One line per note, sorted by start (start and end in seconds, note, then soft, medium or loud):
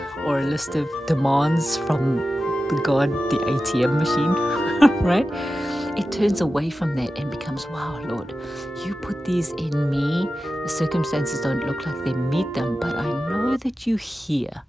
0.00 0.11 A4 medium
0.00 0.15 A4 medium
0.00 0.19 A5 loud
0.16 0.28 F2 medium
0.16 0.27 F4 medium
0.16 0.41 F4 medium
0.16 0.69 A#4 medium
0.16 0.45 A#5 medium
0.41 0.53 F2 medium
0.41 0.53 F4 medium
0.41 0.53 A4 medium
0.67 0.79 F2 medium
0.67 0.79 F4 soft
0.67 0.92 A#4 medium
0.67 0.95 C5 medium
0.67 0.74 C6 medium
0.92 2.42 A#2 medium
0.92 2.35 F4 medium
0.92 1.19 D5 medium
0.92 0.99 D6 medium
1.18 1.42 C5 medium
1.18 1.24 C6 medium
1.42 1.54 A#4 medium
1.42 1.68 A#5 medium
1.66 3.13 G4 medium
1.66 1.91 G4 medium
1.66 1.92 G5 medium
1.91 2.16 F4 medium
1.91 2.15 F5 medium
2.16 2.39 A#4 medium
2.16 2.22 A#5 medium
2.39 3.83 A2 medium
2.39 3.80 F4 medium
2.39 2.86 C5 medium
2.39 2.85 C6 loud
3.11 5.30 F4 medium
3.11 3.56 D5 loud
3.11 3.60 D6 loud
3.59 3.84 D#5 medium
3.59 3.82 D#6 loud
3.83 4.58 A#2 medium
3.83 4.58 D4 medium
3.83 4.07 F5 loud
3.83 3.89 F6 loud
4.07 4.18 D#5 loud
4.07 4.33 D#6 loud
4.31 4.57 D5 loud
4.31 4.57 D6 loud
4.56 5.30 G2 medium
4.56 5.29 D#4 medium
4.56 4.79 A#4 medium
4.56 4.80 A#5 loud
4.80 4.91 G4 medium
4.80 5.03 G5 loud
5.04 5.16 D#4 medium
5.04 5.10 D#5 medium
5.29 6.04 F2 medium
5.29 6.04 D4 medium
5.29 5.99 D4 medium
5.29 6.04 F4 medium
5.29 6.04 F5 medium
6.05 6.56 F2 medium
6.05 6.55 A3 medium
6.05 6.32 G4 medium
6.31 6.56 F4 medium
6.56 6.81 D#4 medium
6.82 7.44 A#2 soft
6.82 8.29 D4 soft
6.82 6.93 A#4 medium
7.06 7.55 D5 medium
7.31 7.40 F4 soft
7.31 7.43 A#5 soft
7.56 8.16 D3 soft
7.56 8.02 C5 medium
8.03 8.12 F4 soft
8.03 8.14 A#4 medium
8.03 8.15 A#5 soft
8.27 8.89 C3 medium
8.27 9.01 F4 medium
8.27 9.46 A4 medium
8.76 8.85 F4 medium
8.76 8.88 C6 medium
8.99 9.60 C3 medium
8.99 9.25 D#4 soft
9.23 9.48 F4 medium
9.47 9.56 F4 medium
9.47 9.71 A4 medium
9.47 9.60 C6 medium
9.71 10.32 D3 medium
9.71 10.42 A#4 medium
9.71 9.83 D5 medium
9.95 10.43 F5 medium
10.20 10.28 F4 medium
10.20 10.31 A#5 medium
10.43 11.03 D#3 medium
10.43 11.83 G4 medium
10.43 10.90 D#5 medium
10.91 11.00 G4 medium
10.91 11.16 C5 medium
10.91 11.03 A#5 medium
11.14 11.74 A#2 medium
11.14 12.33 A#4 medium
11.62 11.71 D4 medium
11.62 11.73 A#5 medium
11.85 12.46 F2 medium
11.85 12.98 F4 medium
12.33 12.42 D4 medium
12.33 12.45 A#5 medium
12.57 13.17 A#2 medium
12.57 12.68 D5 medium
12.80 13.03 F5 loud
13.03 13.12 F4 medium
13.03 13.30 D5 medium
13.03 13.16 A#5 medium
13.27 13.57 G2 medium
13.27 13.57 A#4 medium
13.27 13.57 D#5 loud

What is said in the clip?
or a list of demands from the God, the ATM machine, right? it turns away from that and becomes, wow, Lord, you put these in me. The circumstances don't look like they meet them, but I know that you hear